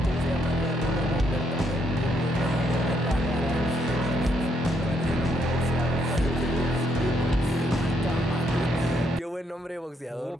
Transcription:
<<
  \new Staff \with { instrumentName = "Distorted electric guitar" } { \clef bass \time 4/4 \key e \dorian \tempo 4 = 78 <e, b, e>1 | <e, b, e>1 | <e, b, e>1 | }
  \new Staff \with { instrumentName = "Distorted electric guitar" } { \clef bass \time 4/4 \key e \dorian <e, b, e>2~ <e, b, e>8 <e, b, e>8 <e, b, e>4 | <e, b, e>2~ <e, b, e>8 <e, b, e>8 <e, b, e>4 | <e, b, e>2~ <e, b, e>8 <e, b, e>8 <e, b, e>4 | }
  \new Staff \with { instrumentName = "Picked electric bass" } { \clef bass \time 4/4 \key e \dorian e,,4 g,,4 g,,4 b,,4 | cis,4 b,,4 g,,8 d,,8 e,,4 | e,,4 g,,4 g,,4 ais,,4 | }
  \new DrumStaff \with { instrumentName = "Drums" } \drummode { \time 4/4 <cymc bd>8 cymc8 cymc8 <cymc bd>8 <cymc sn>8 cymc8 cymc8 cymc8 | <cymc bd>8 cymc8 cymc8 <cymc bd>8 <cymc sn>8 cymc16 sn16 cymc8 cymc8 | <cymc bd>8 cymc8 cymc8 <cymc bd>8 <cymc sn>8 cymc8 cymc8 cymc8 | }
>>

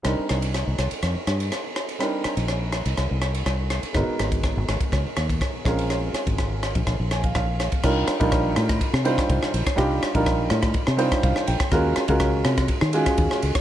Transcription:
<<
  \new Staff \with { instrumentName = "Grand piano" } { \time 4/4 \key bes \major \tempo 4 = 123 << { r1 | r1 | r1 | r2 r8 aes''16 f''16 f''4 |
r1 | r2 r8 ees''8 f''8 g''8 | r1 | } \\ { <g c' d' ees' bes'>1 | <g c' d' ees' bes'>1 | <aes ces' ees' ges' bes'>2.~ <aes ces' ees' ges' bes'>8 <aes c' des' f' bes'>8~ | <aes c' des' f' bes'>2.~ <aes c' des' f' bes'>8 r8 |
<g d' ees' f' bes'>8 r16 <g d' ees' f' bes'>4~ <g d' ees' f' bes'>16 r8 <g d' ees' f' c''>4~ <g d' ees' f' c''>16 r16 | <g d' ees' f' g'>8 r16 <g d' ees' f' bes'>4~ <g d' ees' f' bes'>16 r8 <g d' ees' f' c''>4~ <g d' ees' f' c''>16 r16 | <aes des' f' ges' bes'>8 r16 <aes des' f' ges' bes'>4~ <aes des' f' ges' bes'>16 r8 <aes des' f' ges' aes'>4~ <aes des' f' ges' aes'>16 r16 | } >> }
  \new Staff \with { instrumentName = "Fingered electric bass" } { \clef bass \time 4/4 \key bes \major c,16 r16 c,8. c,16 c,16 r16 f,16 r16 g,8 r4 | r8. bes,,4 c,16 c,16 c,8. c,8. r16 | aes,,16 r16 aes,,8. aes,,16 aes,,16 r16 des,16 r16 ees,8 r8 bes,,8~ | bes,,8 r16 aes,,4 bes,,16 bes,,16 bes,,8. bes,,8. r16 |
c,8 r16 bes,,8. a,8 r16 c8 r16 c,16 r16 bes,,16 r16 | c,8 r16 bes,,8. a,8 r16 c8 r16 c,16 r16 bes,,16 r16 | ees,8 r16 des,8. c8 r16 ees8 r16 ees,16 r16 des,16 r16 | }
  \new DrumStaff \with { instrumentName = "Drums" } \drummode { \time 4/4 <cymr ss>8 <cymr ss>16 cymr16 <cymr ss>8 <cymr ss>16 cymr16 <cymr ss>8 <cymr ss>16 cymr16 <cymr ss>8 <cymr ss>16 cymr16 | <cymr ss>8 <cymr ss>16 cymr16 <cymr ss>8 <cymr ss>16 cymr16 <cymr ss>8 <cymr ss>16 cymr16 <cymr ss>8 <cymr ss>16 cymr16 | <bd cymr ss>8 <cymr ss>16 <bd cymr>16 <bd cymr ss>8 <cymr ss>16 <bd cymr>16 <bd cymr ss>8 <cymr ss>16 <bd cymr>16 <bd cymr ss>8 <bd cymr ss>16 cymr16 | <cymr ss>8 <cymr ss>16 <bd cymr>16 <bd cymr ss>8 <cymr ss>16 <bd cymr>16 <bd cymr ss>8 <cymr ss>16 <bd cymr>16 <bd cymr ss>8 <cymr ss>16 <bd cymr>16 |
<cymc bd ss>8 <cymr ss>16 <bd cymr>16 <bd cymr ss>8 <cymr ss>16 <bd cymr ss>16 <bd cymr>16 ss16 cymr16 <bd cymr ss>16 <bd cymr>16 ss16 cymr16 <bd cymr ss>16 | <bd cymr ss>8 <cymr ss>16 <bd cymr>16 <bd cymr ss>8 <cymr ss>16 <bd cymr ss>16 <bd cymr>16 ss16 cymr16 <bd cymr ss>16 <bd cymr>16 ss16 cymr16 <bd cymr ss>16 | <bd cymr ss>8 <cymr ss>16 <bd cymr>16 <bd cymr ss>8 <cymr ss>16 <bd cymr ss>16 <bd cymr>16 ss16 cymr16 <bd cymr ss>16 <bd cymr>16 ss16 cymr16 <bd cymr ss>16 | }
>>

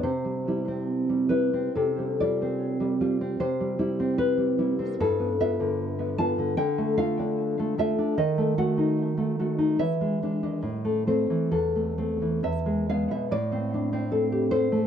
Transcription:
\new Staff \with { instrumentName = "Nylon-string guitar" } { \time 2/4 \key c \major \tempo 4 = 74 << { c''4. b'8 | a'8 d''4. | c''4 b'4 | a'8 e''4 a''8 |
\key a \minor g''8 f''4 e''8 | dis''8 fis''8 r4 | e''4. c''8 | a'4 e''8 f''16 e''16 |
d''4. c''8 | } \\ { c16 g16 <g e'>16 c'8 g16 <g e'>16 c'16 | c16 g16 <g f'>16 c'8 g16 <g f'>16 c'16 | c16 g16 <g e'>16 c'8 g16 <g e'>16 c'16 | g,16 b16 <b f'>16 d8 b16 <b f'>16 d16 |
d16 a16 <a f'>16 d'8 a16 <a f'>16 d'16 | dis16 a16 <a fis'>16 dis'8 a16 <a fis'>16 dis'16 | e16 gis16 <gis d'>16 d'16 a,16 a16 <a c'>16 e16 | e,16 a16 <a c'>16 e16 e,16 gis16 <gis b>16 b,16 |
a,16 c'16 d'16 c'16 a'16 g'16 a'16 a16 | } >> }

